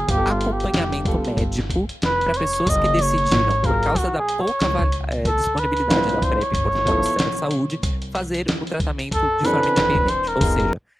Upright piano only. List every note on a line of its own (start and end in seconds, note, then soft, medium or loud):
0.07 1.00 G3 medium
0.07 1.00 B3 medium
0.07 1.01 F4 medium
0.07 0.18 G4 medium
0.18 1.05 A4 medium
1.04 1.53 G3 medium
1.04 1.53 B3 medium
1.04 1.54 F4 medium
1.04 1.54 A4 medium
3.62 3.87 F#3 medium
3.62 3.88 A#3 medium
3.62 3.88 F4 medium
3.62 3.89 G#4 medium
5.88 6.36 F3 medium
5.88 6.38 C4 medium
5.88 6.37 D4 medium
5.88 6.38 E4 medium
6.85 7.10 F3 medium
6.85 7.10 B3 medium
6.85 7.11 E4 medium
6.85 7.12 A4 medium
9.43 10.35 E3 medium
9.43 10.36 C4 medium
9.43 10.36 D4 medium
9.43 10.37 A4 medium
10.40 10.73 F3 medium
10.40 10.73 B3 medium
10.40 10.73 D#4 medium
10.40 10.73 G#4 medium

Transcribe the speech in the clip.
acompanhamento médico para pessoas que decidiram, por causa da pouca eh, disponibilidade da PrEP em Portugal no sistema de saúde, fazer o tratamento de forma independente. Ou seja,